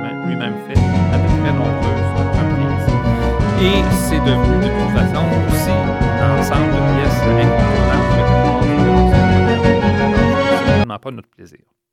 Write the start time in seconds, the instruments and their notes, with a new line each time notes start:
Already playing: trombone section C#3, trumpet section B4, clarinet B4, oboe F5, flute section G#5
0.21 cello section F3, french horn section F4, violin section F5, trumpet section F5
0.40 cello section G#3, french horn section G#4, trumpet section G#5, violin section G#5
0.75 double bass section F#1, timpani F#2, cello section F#3, viola section A#4, violin section A#4 F#5, clarinet C#5, oboe F#5, trumpet section F#5, flute section A#5, concert bass drum, snare, crash
0.79 french horn section F#4
0.93 double bass section F#1, cello section E3, french horn section E4, violin section A#4 E5, trumpet section E5, snare
1.10 double bass section F#1, trombone section C#3 A#3, violin section A#4, snare
1.28 double bass section F#1, cello section D#3, french horn section D#4, violin section A#4 D#5, viola section D#5, trumpet section D#5, concert bass drum, snare
1.45 double bass section F#1, cello section C#3, french horn section C#4, violin section A#4 C#5, trumpet section C#5
1.63 double bass section F#1, trombone section C#3 A#3, violin section A#4
1.80 double bass section F#1, cello section A#2, french horn section A#3, trumpet section A#4, violin section A#4, viola section C#5, concert bass drum, snare
1.96 double bass section F#1, cello section C#3, violin section A#4, trumpet section C#5
2.00 french horn section C#4, violin section C#5
2.15 double bass section F#1, trombone section C#3 A#3, violin section A#4, snare
2.33 double bass section F#1, cello section D#3, french horn section D#4, viola section A#4, violin section A#4 D#5, trumpet section D#5, concert bass drum, snare
2.50 double bass section F#1, cello section C#3, french horn section C#4, violin section A#4 C#5, trumpet section C#5
2.68 double bass section F#1, trombone section C#3 A#3, violin section A#4
2.84 double bass section B1, cello section B2, trumpet section B4, violin section B4 D5, viola section D5, clarinet D5, flute section B5, concert bass drum, snare
2.88 french horn section B3
3.03 double bass section B1, cello section A#2, french horn section A#3, trumpet section A#3, violin section A#4 D5
3.20 double bass section B1, trombone section F#3 D4, violin section D5, snare
3.39 double bass section B1, cello section G#2, french horn section G#3, violin section G#4 D5, trumpet section G#4, viola section E5, concert bass drum, snare
3.55 double bass section B1, cello section F#2, french horn section F#3, violin section F#4 D5, trumpet section F#4
3.72 double bass section B1, trombone section F#3 D4, violin section D5
3.89 double bass section B1, cello section B2, french horn section B3, violin section B4 D5, trumpet section B4, viola section D5, concert bass drum, snare
4.09 double bass section B1, viola section C#5, violin section D5
4.25 double bass section B1, trombone section F#3 D4, viola section B4, violin section D5, snare
4.42 double bass section B1, cello section F#3, french horn section F#4, violin section D5 F#5, trumpet section F#5, concert bass drum, snare
4.60 double bass section B1, cello section G#3, french horn section G#4, violin section D5 G#5, trumpet section G#5, snare
4.79 double bass section B1, trombone section F#3 D4, violin section D5, snare
4.95 double bass section F#1, cello section F#3, french horn section F#4, viola section A#4, clarinet C#5, violin section C#5 F#5, oboe F#5, trumpet section F#5, flute section A#5, concert bass drum, snare
5.13 double bass section F#1, cello section E3, french horn section E4, violin section C#5 E5, trumpet section E5, snare
5.30 double bass section F#1, trombone section F#3 A#3, violin section C#5, snare
5.47 double bass section F#1, cello section D#3, french horn section D#4, violin section C#5 D#5, trumpet section D#5, concert bass drum, snare
5.65 double bass section F#1, cello section C#3, french horn section C#4, violin section C#5, trumpet section C#5
5.83 double bass section F#1, trombone section F#3 A#3, violin section C#5
5.99 double bass section F#1, cello section A#2, french horn section A#3, violin section A#4 C#5, trumpet section A#4, viola section C#5, concert bass drum, snare
6.16 double bass section F#1, cello section C#3, french horn section C#4, violin section C#5
6.20 trumpet section C#5
6.35 double bass section F#1, trombone section F#3 A#3, violin section C#5, snare
6.52 double bass section F#1, cello section D#3, french horn section D#4, violin section C#5 D#5, viola section D#5, trumpet section D#5, concert bass drum, snare
6.69 double bass section F#1, cello section C#3, french horn section C#4, violin section C#5, trumpet section C#5
6.87 double bass section F#1, trombone section F#3 A#3, violin section C#5
7.04 double bass section B1, cello section B2, french horn section B3, violin section B4 D5, trumpet section B4, clarinet D5, viola section D5, flute section B5, concert bass drum, snare
7.22 double bass section B1, cello section A#2, trumpet section A#3, violin section A#4 D5
7.26 french horn section A#3
7.41 double bass section B1, trombone section F#3 D4, violin section D5, snare
7.56 double bass section B1, cello section G#2, french horn section G#3, violin section G#4 D5, trumpet section G#4, viola section E5, concert bass drum, snare
7.74 double bass section B1, cello section F#2, french horn section F#3, violin section F#4 D5, trumpet section F#4
7.92 double bass section B1, trombone section F#3 D4, violin section D5
8.08 double bass section B1, cello section B2, violin section B4 D5, trumpet section B4, viola section D5, concert bass drum, snare
8.12 french horn section B3
8.26 double bass section B1, violin section D5
8.42 double bass section B1, trombone section F#3 D4, violin section D5, snare
8.59 double bass section B1, cello section D3, french horn section D4, viola section B4, violin section D5, trumpet section D5, concert bass drum, snare
8.76 double bass section B1, cello section F#3, french horn section F#4, violin section D5 F#5, trumpet section F#5, snare
8.94 double bass section B1, trombone section F#3 D4, violin section D5, snare
9.09 timpani F#2, cello section F#3, violin section C#4 F#5, french horn section F#4, viola section A#4, clarinet C#5, oboe F#5, trumpet section F#5, flute section A#5
9.13 double bass section F#1, concert bass drum, snare, crash
9.28 double bass section F#1, violin section F#4, clarinet C#5, oboe F#5, flute section A#5, snare
9.46 trombone section F#3 A#3, cello section A#3, french horn section A#4, clarinet C#5, oboe F#5, flute section A#5, violin section A#5, trumpet section A#5, snare
9.63 double bass section F#1, cello section A#3, violin section C#4 A#5, french horn section A#4, clarinet C#5, oboe F#5, trumpet section A#5, concert bass drum, snare
9.80 double bass section F#1, cello section G#3, violin section F#4 G#5, french horn section G#4, clarinet C#5, oboe F#5, trumpet section G#5, flute section A#5
9.97 double bass section F#1, trombone section F#3 A#3, violin section A#4, clarinet C#5, oboe F#5, flute section A#5
10.14 double bass section F#1, cello section A#3, violin section C#4 A#5, french horn section A#4, viola section C#5, clarinet C#5, oboe F#5, flute section A#5, trumpet section A#5, concert bass drum, snare
10.31 cello section C#4, clarinet C#5, french horn section C#5, oboe F#5, flute section A#5, trumpet section C#6, violin section C#6
10.49 trombone section F#3 A#3, clarinet C#5, oboe F#5, flute section A#5, snare
10.67 double bass section F#1, cello section G#3, violin section C#4 G#5, french horn section G#4, clarinet C#5, viola section D#5, oboe F#5, trumpet section G#5, flute section A#5, concert bass drum, snare